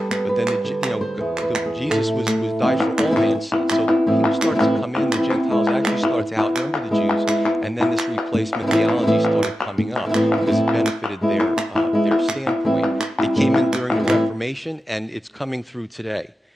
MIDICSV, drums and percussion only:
0, 0, Header, 1, 2, 480
1, 0, Start_track
1, 0, Key_signature, 0, "minor"
1, 0, Tempo, 358209
1, 1597, Time_signature, 4, 2, 24, 8
1, 19907, End_track
2, 0, Start_track
2, 0, Title_t, "Drums"
2, 157, Note_on_c, 9, 39, 73
2, 291, Note_off_c, 9, 39, 0
2, 633, Note_on_c, 9, 39, 63
2, 767, Note_off_c, 9, 39, 0
2, 1117, Note_on_c, 9, 39, 81
2, 1251, Note_off_c, 9, 39, 0
2, 1839, Note_on_c, 9, 39, 63
2, 1973, Note_off_c, 9, 39, 0
2, 2082, Note_on_c, 9, 39, 69
2, 2216, Note_off_c, 9, 39, 0
2, 2563, Note_on_c, 9, 39, 64
2, 2697, Note_off_c, 9, 39, 0
2, 3044, Note_on_c, 9, 39, 91
2, 3178, Note_off_c, 9, 39, 0
2, 3995, Note_on_c, 9, 39, 87
2, 4129, Note_off_c, 9, 39, 0
2, 4955, Note_on_c, 9, 39, 95
2, 5089, Note_off_c, 9, 39, 0
2, 5917, Note_on_c, 9, 39, 89
2, 6051, Note_off_c, 9, 39, 0
2, 6865, Note_on_c, 9, 39, 99
2, 6999, Note_off_c, 9, 39, 0
2, 7843, Note_on_c, 9, 39, 85
2, 7977, Note_off_c, 9, 39, 0
2, 8791, Note_on_c, 9, 39, 92
2, 8925, Note_off_c, 9, 39, 0
2, 9754, Note_on_c, 9, 39, 80
2, 9888, Note_off_c, 9, 39, 0
2, 10702, Note_on_c, 9, 39, 100
2, 10836, Note_off_c, 9, 39, 0
2, 11679, Note_on_c, 9, 39, 87
2, 11813, Note_off_c, 9, 39, 0
2, 12640, Note_on_c, 9, 39, 103
2, 12774, Note_off_c, 9, 39, 0
2, 12874, Note_on_c, 9, 39, 58
2, 13008, Note_off_c, 9, 39, 0
2, 13594, Note_on_c, 9, 39, 95
2, 13728, Note_off_c, 9, 39, 0
2, 14556, Note_on_c, 9, 39, 95
2, 14690, Note_off_c, 9, 39, 0
2, 15517, Note_on_c, 9, 39, 85
2, 15651, Note_off_c, 9, 39, 0
2, 16469, Note_on_c, 9, 39, 93
2, 16603, Note_off_c, 9, 39, 0
2, 17432, Note_on_c, 9, 39, 85
2, 17566, Note_off_c, 9, 39, 0
2, 18402, Note_on_c, 9, 39, 95
2, 18536, Note_off_c, 9, 39, 0
2, 18868, Note_on_c, 9, 39, 89
2, 19002, Note_off_c, 9, 39, 0
2, 19907, End_track
0, 0, End_of_file